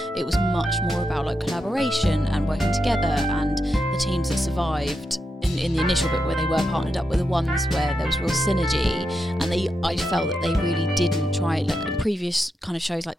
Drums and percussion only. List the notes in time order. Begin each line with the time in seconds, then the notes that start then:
0.33 kick, closed hi-hat
0.90 snare, closed hi-hat
1.47 snare, closed hi-hat
2.03 kick, closed hi-hat
2.60 snare, closed hi-hat
3.17 snare, closed hi-hat
3.74 kick, closed hi-hat
4.30 snare, closed hi-hat
4.87 snare, closed hi-hat
5.44 kick, crash
6.01 snare, closed hi-hat
6.58 snare, closed hi-hat
7.14 kick, closed hi-hat
7.71 snare, closed hi-hat
8.28 snare, closed hi-hat
8.84 kick, closed hi-hat
9.41 snare, closed hi-hat
9.98 snare, closed hi-hat
10.55 kick, closed hi-hat
11.11 snare, closed hi-hat
11.68 snare, closed hi-hat